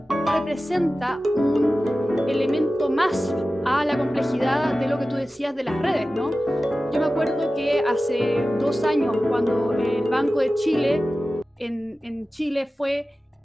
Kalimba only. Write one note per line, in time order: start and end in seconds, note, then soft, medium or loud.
1.09 1.24 F#4 medium
1.25 1.56 G#4 medium
1.55 1.87 A4 medium
1.87 2.16 B4 medium
2.18 2.34 C#5 medium
2.34 2.50 A4 medium
2.49 2.82 F#4 medium
2.80 3.72 G4 medium
6.16 6.32 A4 medium
6.32 6.64 B4 medium
6.63 6.92 C#5 medium
6.95 7.24 D5 medium
7.27 7.34 E5 medium
7.42 7.71 C#5 medium
7.73 7.88 G#4 medium
7.89 8.70 A#4 medium
8.67 8.83 G4 medium
8.84 9.17 G#4 medium
9.14 9.44 A4 medium
9.47 9.82 B4 medium
9.85 10.07 B4 medium
10.06 10.27 A4 medium
10.28 10.47 G#4 medium
10.48 10.68 G#4 medium
10.74 11.34 F#4 medium